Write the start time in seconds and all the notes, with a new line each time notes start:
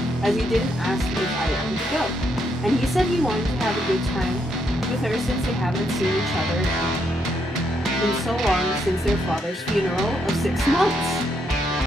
Already playing: E1 E2 B2
0.25 E1 E2 B2
0.39 E2 B2, kick
0.54 E1 E2 B2, kick, open hi-hat
0.85 E1 E2 B2
1.00 E2 B2, kick
1.16 D2 D3 A3 D4, snare, open hi-hat
1.46 D2 D3 A3 D4, kick
1.62 D3 A3
1.76 E1 E2 B2 E3, open hi-hat
2.07 E1 E2 B2
2.21 E2 B2, kick
2.37 E1 E2 B2, snare, open hi-hat
2.68 E2 B2
2.83 E2 B2, kick
2.99 E1 E2 B2, kick, open hi-hat
3.31 E2 B2
3.45 E2 B2, kick
3.61 E1 E2 B2 E3, snare, open hi-hat
3.92 B1 E2 B2
4.06 E2 B2, kick
4.21 E1 E2 B2, kick, open hi-hat
4.53 E1 E2 B2
4.67 E2 B2, kick
4.83 E1 E2 B2, snare, open hi-hat
5.14 E1 E2 B2
5.28 E2 B2, kick
5.43 E1 E2 B2, kick, high tom
5.59 high tom
5.74 E1 E2 B2, snare
5.90 E2 B2, snare
6.04 D2 D3 A3 D4, mid tom
6.19 mid tom
6.34 D2 D3 A3 D4, floor tom
6.49 D3 A3, floor tom
6.64 E1 E2, kick, crash
6.95 E1 E2, ride
7.25 E1 E2, ride
7.56 E1 E2, ride
7.86 C2 C3, snare, ride
8.16 E1 E2, ride
8.46 D2 D3, kick, ride
8.76 E1 E2, ride
9.07 E1 E2, kick, ride
9.38 ride
9.67 E1 E2, ride
9.98 E1 E2, ride
10.29 E1 E2, snare, ride
10.59 E1 E2, kick, ride
10.90 ride
11.21 E1 E2, ride
11.50 D2 D3, kick, ride
11.80 C2 C3, kick, ride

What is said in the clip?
as he didn't ask if I wanted to go. And he said he wanted to have a good time with her since they haven't seen each other in in so long since their father's funeral of six months.